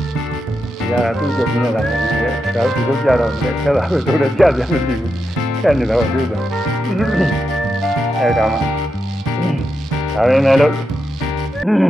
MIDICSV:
0, 0, Header, 1, 6, 480
1, 0, Start_track
1, 0, Key_signature, -2, "minor"
1, 0, Tempo, 325203
1, 1680, Time_signature, 4, 2, 24, 8
1, 17170, End_track
2, 0, Start_track
2, 0, Title_t, "Shakuhachi"
2, 0, Program_c, 0, 77
2, 0, Note_on_c, 0, 69, 79
2, 1202, Note_off_c, 0, 69, 0
2, 1664, Note_on_c, 0, 72, 96
2, 1893, Note_on_c, 0, 70, 86
2, 1915, Note_off_c, 0, 72, 0
2, 2386, Note_off_c, 0, 70, 0
2, 2630, Note_on_c, 0, 74, 102
2, 3535, Note_off_c, 0, 74, 0
2, 3596, Note_on_c, 0, 74, 106
2, 3685, Note_off_c, 0, 74, 0
2, 3855, Note_on_c, 0, 72, 94
2, 4329, Note_on_c, 0, 70, 85
2, 4351, Note_off_c, 0, 72, 0
2, 5283, Note_off_c, 0, 70, 0
2, 9356, Note_on_c, 0, 72, 82
2, 9580, Note_off_c, 0, 72, 0
2, 9602, Note_on_c, 0, 70, 76
2, 10047, Note_off_c, 0, 70, 0
2, 10319, Note_on_c, 0, 74, 89
2, 10988, Note_off_c, 0, 74, 0
2, 11047, Note_on_c, 0, 74, 94
2, 11489, Note_off_c, 0, 74, 0
2, 11535, Note_on_c, 0, 77, 103
2, 11973, Note_off_c, 0, 77, 0
2, 12006, Note_on_c, 0, 79, 104
2, 12903, Note_off_c, 0, 79, 0
2, 17014, Note_on_c, 0, 74, 102
2, 17170, Note_off_c, 0, 74, 0
2, 17170, End_track
3, 0, Start_track
3, 0, Title_t, "Clean electric guitar"
3, 0, Program_c, 1, 27
3, 230, Note_on_c, 1, 62, 68
3, 234, Note_on_c, 1, 66, 52
3, 235, Note_on_c, 1, 69, 74
3, 570, Note_off_c, 1, 66, 0
3, 571, Note_off_c, 1, 62, 0
3, 573, Note_off_c, 1, 69, 0
3, 1181, Note_on_c, 1, 62, 78
3, 1188, Note_on_c, 1, 66, 70
3, 1191, Note_on_c, 1, 69, 88
3, 1527, Note_off_c, 1, 62, 0
3, 1527, Note_off_c, 1, 66, 0
3, 1531, Note_off_c, 1, 69, 0
3, 2149, Note_on_c, 1, 62, 71
3, 2162, Note_on_c, 1, 70, 81
3, 2163, Note_on_c, 1, 67, 61
3, 2492, Note_off_c, 1, 62, 0
3, 2494, Note_off_c, 1, 67, 0
3, 2496, Note_off_c, 1, 70, 0
3, 3106, Note_on_c, 1, 62, 72
3, 3111, Note_on_c, 1, 67, 68
3, 3125, Note_on_c, 1, 69, 72
3, 3448, Note_off_c, 1, 62, 0
3, 3452, Note_off_c, 1, 67, 0
3, 3455, Note_off_c, 1, 69, 0
3, 4071, Note_on_c, 1, 62, 72
3, 4078, Note_on_c, 1, 67, 56
3, 4083, Note_on_c, 1, 70, 88
3, 4411, Note_off_c, 1, 67, 0
3, 4412, Note_off_c, 1, 62, 0
3, 4417, Note_off_c, 1, 70, 0
3, 5033, Note_on_c, 1, 62, 91
3, 5040, Note_on_c, 1, 67, 88
3, 5053, Note_on_c, 1, 70, 82
3, 5371, Note_off_c, 1, 62, 0
3, 5376, Note_off_c, 1, 67, 0
3, 5379, Note_off_c, 1, 70, 0
3, 6004, Note_on_c, 1, 60, 78
3, 6014, Note_on_c, 1, 69, 89
3, 6015, Note_on_c, 1, 65, 71
3, 6338, Note_off_c, 1, 60, 0
3, 6340, Note_off_c, 1, 65, 0
3, 6342, Note_off_c, 1, 69, 0
3, 6950, Note_on_c, 1, 60, 87
3, 6957, Note_on_c, 1, 65, 80
3, 6970, Note_on_c, 1, 72, 90
3, 7290, Note_off_c, 1, 60, 0
3, 7293, Note_off_c, 1, 65, 0
3, 7300, Note_off_c, 1, 72, 0
3, 7914, Note_on_c, 1, 60, 90
3, 7920, Note_on_c, 1, 65, 76
3, 7926, Note_on_c, 1, 69, 92
3, 8252, Note_off_c, 1, 60, 0
3, 8255, Note_off_c, 1, 65, 0
3, 8258, Note_off_c, 1, 69, 0
3, 8859, Note_on_c, 1, 60, 92
3, 8863, Note_on_c, 1, 65, 75
3, 8875, Note_on_c, 1, 69, 82
3, 9204, Note_off_c, 1, 60, 0
3, 9208, Note_off_c, 1, 65, 0
3, 9210, Note_off_c, 1, 69, 0
3, 9818, Note_on_c, 1, 62, 72
3, 9831, Note_on_c, 1, 67, 68
3, 9840, Note_on_c, 1, 70, 84
3, 10164, Note_off_c, 1, 62, 0
3, 10171, Note_off_c, 1, 67, 0
3, 10175, Note_off_c, 1, 70, 0
3, 10787, Note_on_c, 1, 62, 79
3, 10797, Note_on_c, 1, 67, 60
3, 10801, Note_on_c, 1, 70, 83
3, 11130, Note_off_c, 1, 62, 0
3, 11131, Note_off_c, 1, 67, 0
3, 11136, Note_off_c, 1, 70, 0
3, 11751, Note_on_c, 1, 62, 74
3, 11756, Note_on_c, 1, 67, 60
3, 11766, Note_on_c, 1, 70, 82
3, 12091, Note_off_c, 1, 62, 0
3, 12092, Note_off_c, 1, 67, 0
3, 12098, Note_off_c, 1, 70, 0
3, 12707, Note_on_c, 1, 62, 94
3, 12716, Note_on_c, 1, 67, 80
3, 12723, Note_on_c, 1, 70, 105
3, 13049, Note_off_c, 1, 62, 0
3, 13050, Note_off_c, 1, 67, 0
3, 13056, Note_off_c, 1, 70, 0
3, 13671, Note_on_c, 1, 62, 93
3, 13678, Note_on_c, 1, 67, 80
3, 13684, Note_on_c, 1, 70, 94
3, 14010, Note_off_c, 1, 62, 0
3, 14014, Note_off_c, 1, 70, 0
3, 14015, Note_off_c, 1, 67, 0
3, 14636, Note_on_c, 1, 62, 93
3, 14650, Note_on_c, 1, 67, 78
3, 14652, Note_on_c, 1, 70, 96
3, 14973, Note_off_c, 1, 62, 0
3, 14976, Note_off_c, 1, 67, 0
3, 14980, Note_off_c, 1, 70, 0
3, 15578, Note_on_c, 1, 62, 87
3, 15589, Note_on_c, 1, 67, 78
3, 15600, Note_on_c, 1, 70, 77
3, 15923, Note_off_c, 1, 62, 0
3, 15930, Note_off_c, 1, 67, 0
3, 15931, Note_off_c, 1, 70, 0
3, 16538, Note_on_c, 1, 62, 84
3, 16553, Note_on_c, 1, 67, 76
3, 16553, Note_on_c, 1, 70, 101
3, 16885, Note_off_c, 1, 62, 0
3, 16887, Note_off_c, 1, 67, 0
3, 16890, Note_off_c, 1, 70, 0
3, 17170, End_track
4, 0, Start_track
4, 0, Title_t, "Trombone"
4, 0, Program_c, 2, 57
4, 1661, Note_on_c, 2, 55, 85
4, 1928, Note_off_c, 2, 55, 0
4, 1928, Note_on_c, 2, 55, 77
4, 2403, Note_off_c, 2, 55, 0
4, 2618, Note_on_c, 2, 58, 93
4, 3529, Note_off_c, 2, 58, 0
4, 3593, Note_on_c, 2, 58, 90
4, 3702, Note_off_c, 2, 58, 0
4, 3825, Note_on_c, 2, 55, 79
4, 4316, Note_off_c, 2, 55, 0
4, 4316, Note_on_c, 2, 55, 67
4, 5277, Note_off_c, 2, 55, 0
4, 9361, Note_on_c, 2, 55, 77
4, 9583, Note_off_c, 2, 55, 0
4, 9597, Note_on_c, 2, 55, 74
4, 10044, Note_off_c, 2, 55, 0
4, 10326, Note_on_c, 2, 58, 79
4, 10992, Note_off_c, 2, 58, 0
4, 11037, Note_on_c, 2, 58, 83
4, 11484, Note_off_c, 2, 58, 0
4, 11534, Note_on_c, 2, 62, 88
4, 11973, Note_off_c, 2, 62, 0
4, 12007, Note_on_c, 2, 62, 89
4, 12903, Note_off_c, 2, 62, 0
4, 17170, End_track
5, 0, Start_track
5, 0, Title_t, "Fingered electric bass"
5, 0, Program_c, 3, 33
5, 0, Note_on_c, 3, 38, 86
5, 523, Note_off_c, 3, 38, 0
5, 723, Note_on_c, 3, 33, 80
5, 913, Note_off_c, 3, 33, 0
5, 1193, Note_on_c, 3, 42, 88
5, 1580, Note_off_c, 3, 42, 0
5, 1687, Note_on_c, 3, 43, 93
5, 2068, Note_off_c, 3, 43, 0
5, 2162, Note_on_c, 3, 46, 82
5, 2545, Note_off_c, 3, 46, 0
5, 2629, Note_on_c, 3, 38, 94
5, 3017, Note_off_c, 3, 38, 0
5, 3129, Note_on_c, 3, 38, 100
5, 3509, Note_off_c, 3, 38, 0
5, 3611, Note_on_c, 3, 43, 95
5, 3990, Note_off_c, 3, 43, 0
5, 4090, Note_on_c, 3, 46, 87
5, 4469, Note_off_c, 3, 46, 0
5, 4568, Note_on_c, 3, 38, 91
5, 4948, Note_off_c, 3, 38, 0
5, 5039, Note_on_c, 3, 38, 106
5, 5423, Note_off_c, 3, 38, 0
5, 5524, Note_on_c, 3, 41, 100
5, 5906, Note_off_c, 3, 41, 0
5, 6016, Note_on_c, 3, 45, 94
5, 6393, Note_off_c, 3, 45, 0
5, 6494, Note_on_c, 3, 36, 89
5, 6871, Note_off_c, 3, 36, 0
5, 6978, Note_on_c, 3, 36, 96
5, 7354, Note_off_c, 3, 36, 0
5, 7447, Note_on_c, 3, 41, 96
5, 7827, Note_off_c, 3, 41, 0
5, 7930, Note_on_c, 3, 45, 85
5, 8309, Note_off_c, 3, 45, 0
5, 8406, Note_on_c, 3, 36, 95
5, 8787, Note_off_c, 3, 36, 0
5, 8884, Note_on_c, 3, 41, 95
5, 9266, Note_off_c, 3, 41, 0
5, 9356, Note_on_c, 3, 43, 97
5, 9741, Note_off_c, 3, 43, 0
5, 9854, Note_on_c, 3, 46, 90
5, 10232, Note_off_c, 3, 46, 0
5, 10320, Note_on_c, 3, 38, 93
5, 10704, Note_off_c, 3, 38, 0
5, 10813, Note_on_c, 3, 38, 105
5, 11191, Note_off_c, 3, 38, 0
5, 11287, Note_on_c, 3, 43, 99
5, 11668, Note_off_c, 3, 43, 0
5, 11766, Note_on_c, 3, 46, 81
5, 12147, Note_off_c, 3, 46, 0
5, 12236, Note_on_c, 3, 38, 96
5, 12621, Note_off_c, 3, 38, 0
5, 12707, Note_on_c, 3, 38, 93
5, 13095, Note_off_c, 3, 38, 0
5, 13194, Note_on_c, 3, 43, 92
5, 13579, Note_off_c, 3, 43, 0
5, 13671, Note_on_c, 3, 46, 93
5, 14058, Note_off_c, 3, 46, 0
5, 14148, Note_on_c, 3, 38, 94
5, 14536, Note_off_c, 3, 38, 0
5, 14639, Note_on_c, 3, 38, 96
5, 15022, Note_off_c, 3, 38, 0
5, 15126, Note_on_c, 3, 43, 94
5, 15506, Note_off_c, 3, 43, 0
5, 15610, Note_on_c, 3, 46, 88
5, 15988, Note_off_c, 3, 46, 0
5, 16089, Note_on_c, 3, 38, 95
5, 16468, Note_off_c, 3, 38, 0
5, 16571, Note_on_c, 3, 38, 96
5, 16949, Note_off_c, 3, 38, 0
5, 17045, Note_on_c, 3, 31, 91
5, 17170, Note_off_c, 3, 31, 0
5, 17170, End_track
6, 0, Start_track
6, 0, Title_t, "Drums"
6, 0, Note_on_c, 9, 63, 62
6, 144, Note_off_c, 9, 63, 0
6, 225, Note_on_c, 9, 63, 86
6, 256, Note_on_c, 9, 73, 65
6, 373, Note_off_c, 9, 63, 0
6, 404, Note_off_c, 9, 73, 0
6, 465, Note_on_c, 9, 63, 83
6, 493, Note_on_c, 9, 73, 60
6, 613, Note_off_c, 9, 63, 0
6, 640, Note_off_c, 9, 73, 0
6, 696, Note_on_c, 9, 64, 89
6, 734, Note_on_c, 9, 74, 67
6, 843, Note_off_c, 9, 64, 0
6, 882, Note_off_c, 9, 74, 0
6, 933, Note_on_c, 9, 64, 74
6, 1081, Note_off_c, 9, 64, 0
6, 1183, Note_on_c, 9, 64, 78
6, 1199, Note_on_c, 9, 73, 64
6, 1331, Note_off_c, 9, 64, 0
6, 1346, Note_off_c, 9, 73, 0
6, 1441, Note_on_c, 9, 64, 96
6, 1443, Note_on_c, 9, 73, 68
6, 1588, Note_off_c, 9, 64, 0
6, 1591, Note_off_c, 9, 73, 0
6, 1686, Note_on_c, 9, 74, 71
6, 1834, Note_off_c, 9, 74, 0
6, 2158, Note_on_c, 9, 63, 85
6, 2168, Note_on_c, 9, 73, 73
6, 2306, Note_off_c, 9, 63, 0
6, 2315, Note_off_c, 9, 73, 0
6, 2408, Note_on_c, 9, 73, 68
6, 2555, Note_off_c, 9, 73, 0
6, 2636, Note_on_c, 9, 64, 91
6, 2652, Note_on_c, 9, 74, 79
6, 2783, Note_off_c, 9, 64, 0
6, 2800, Note_off_c, 9, 74, 0
6, 3118, Note_on_c, 9, 63, 84
6, 3132, Note_on_c, 9, 73, 67
6, 3265, Note_off_c, 9, 63, 0
6, 3279, Note_off_c, 9, 73, 0
6, 3366, Note_on_c, 9, 73, 69
6, 3514, Note_off_c, 9, 73, 0
6, 3602, Note_on_c, 9, 74, 75
6, 3749, Note_off_c, 9, 74, 0
6, 4067, Note_on_c, 9, 63, 78
6, 4076, Note_on_c, 9, 73, 70
6, 4215, Note_off_c, 9, 63, 0
6, 4223, Note_off_c, 9, 73, 0
6, 4315, Note_on_c, 9, 73, 67
6, 4463, Note_off_c, 9, 73, 0
6, 4563, Note_on_c, 9, 74, 75
6, 4564, Note_on_c, 9, 64, 83
6, 4710, Note_off_c, 9, 74, 0
6, 4712, Note_off_c, 9, 64, 0
6, 5038, Note_on_c, 9, 63, 92
6, 5046, Note_on_c, 9, 73, 69
6, 5185, Note_off_c, 9, 63, 0
6, 5194, Note_off_c, 9, 73, 0
6, 5272, Note_on_c, 9, 73, 73
6, 5420, Note_off_c, 9, 73, 0
6, 5526, Note_on_c, 9, 74, 67
6, 5673, Note_off_c, 9, 74, 0
6, 5999, Note_on_c, 9, 63, 81
6, 6003, Note_on_c, 9, 73, 65
6, 6147, Note_off_c, 9, 63, 0
6, 6150, Note_off_c, 9, 73, 0
6, 6249, Note_on_c, 9, 73, 66
6, 6396, Note_off_c, 9, 73, 0
6, 6475, Note_on_c, 9, 64, 87
6, 6494, Note_on_c, 9, 74, 67
6, 6623, Note_off_c, 9, 64, 0
6, 6641, Note_off_c, 9, 74, 0
6, 6961, Note_on_c, 9, 63, 85
6, 6981, Note_on_c, 9, 73, 70
6, 7108, Note_off_c, 9, 63, 0
6, 7129, Note_off_c, 9, 73, 0
6, 7221, Note_on_c, 9, 73, 68
6, 7369, Note_off_c, 9, 73, 0
6, 7443, Note_on_c, 9, 64, 65
6, 7468, Note_on_c, 9, 74, 73
6, 7591, Note_off_c, 9, 64, 0
6, 7616, Note_off_c, 9, 74, 0
6, 7913, Note_on_c, 9, 63, 88
6, 7947, Note_on_c, 9, 73, 72
6, 8061, Note_off_c, 9, 63, 0
6, 8095, Note_off_c, 9, 73, 0
6, 8182, Note_on_c, 9, 73, 69
6, 8329, Note_off_c, 9, 73, 0
6, 8394, Note_on_c, 9, 64, 86
6, 8424, Note_on_c, 9, 74, 78
6, 8541, Note_off_c, 9, 64, 0
6, 8571, Note_off_c, 9, 74, 0
6, 8877, Note_on_c, 9, 63, 86
6, 8877, Note_on_c, 9, 64, 75
6, 8898, Note_on_c, 9, 73, 64
6, 9025, Note_off_c, 9, 63, 0
6, 9025, Note_off_c, 9, 64, 0
6, 9045, Note_off_c, 9, 73, 0
6, 9124, Note_on_c, 9, 73, 71
6, 9271, Note_off_c, 9, 73, 0
6, 9372, Note_on_c, 9, 74, 70
6, 9519, Note_off_c, 9, 74, 0
6, 9830, Note_on_c, 9, 63, 80
6, 9851, Note_on_c, 9, 73, 77
6, 9978, Note_off_c, 9, 63, 0
6, 9998, Note_off_c, 9, 73, 0
6, 10096, Note_on_c, 9, 73, 69
6, 10243, Note_off_c, 9, 73, 0
6, 10309, Note_on_c, 9, 64, 85
6, 10312, Note_on_c, 9, 74, 71
6, 10457, Note_off_c, 9, 64, 0
6, 10460, Note_off_c, 9, 74, 0
6, 10796, Note_on_c, 9, 63, 85
6, 10809, Note_on_c, 9, 73, 77
6, 10944, Note_off_c, 9, 63, 0
6, 10957, Note_off_c, 9, 73, 0
6, 11041, Note_on_c, 9, 73, 74
6, 11188, Note_off_c, 9, 73, 0
6, 11274, Note_on_c, 9, 64, 68
6, 11289, Note_on_c, 9, 74, 72
6, 11422, Note_off_c, 9, 64, 0
6, 11436, Note_off_c, 9, 74, 0
6, 11749, Note_on_c, 9, 63, 89
6, 11765, Note_on_c, 9, 73, 72
6, 11897, Note_off_c, 9, 63, 0
6, 11912, Note_off_c, 9, 73, 0
6, 11999, Note_on_c, 9, 73, 70
6, 12146, Note_off_c, 9, 73, 0
6, 12233, Note_on_c, 9, 74, 75
6, 12244, Note_on_c, 9, 64, 81
6, 12381, Note_off_c, 9, 74, 0
6, 12392, Note_off_c, 9, 64, 0
6, 12701, Note_on_c, 9, 73, 71
6, 12708, Note_on_c, 9, 63, 86
6, 12708, Note_on_c, 9, 64, 77
6, 12848, Note_off_c, 9, 73, 0
6, 12855, Note_off_c, 9, 63, 0
6, 12855, Note_off_c, 9, 64, 0
6, 12950, Note_on_c, 9, 73, 68
6, 13097, Note_off_c, 9, 73, 0
6, 13181, Note_on_c, 9, 74, 74
6, 13328, Note_off_c, 9, 74, 0
6, 13662, Note_on_c, 9, 73, 72
6, 13663, Note_on_c, 9, 63, 89
6, 13809, Note_off_c, 9, 73, 0
6, 13810, Note_off_c, 9, 63, 0
6, 13903, Note_on_c, 9, 73, 70
6, 14050, Note_off_c, 9, 73, 0
6, 14143, Note_on_c, 9, 74, 76
6, 14146, Note_on_c, 9, 64, 88
6, 14291, Note_off_c, 9, 74, 0
6, 14294, Note_off_c, 9, 64, 0
6, 14629, Note_on_c, 9, 63, 90
6, 14631, Note_on_c, 9, 73, 69
6, 14777, Note_off_c, 9, 63, 0
6, 14779, Note_off_c, 9, 73, 0
6, 14878, Note_on_c, 9, 73, 73
6, 15025, Note_off_c, 9, 73, 0
6, 15110, Note_on_c, 9, 74, 76
6, 15257, Note_off_c, 9, 74, 0
6, 15594, Note_on_c, 9, 73, 75
6, 15598, Note_on_c, 9, 63, 92
6, 15742, Note_off_c, 9, 73, 0
6, 15746, Note_off_c, 9, 63, 0
6, 15834, Note_on_c, 9, 73, 69
6, 15982, Note_off_c, 9, 73, 0
6, 16080, Note_on_c, 9, 74, 73
6, 16083, Note_on_c, 9, 64, 88
6, 16227, Note_off_c, 9, 74, 0
6, 16230, Note_off_c, 9, 64, 0
6, 16550, Note_on_c, 9, 63, 89
6, 16560, Note_on_c, 9, 73, 72
6, 16697, Note_off_c, 9, 63, 0
6, 16708, Note_off_c, 9, 73, 0
6, 16788, Note_on_c, 9, 73, 75
6, 16935, Note_off_c, 9, 73, 0
6, 17020, Note_on_c, 9, 74, 70
6, 17167, Note_off_c, 9, 74, 0
6, 17170, End_track
0, 0, End_of_file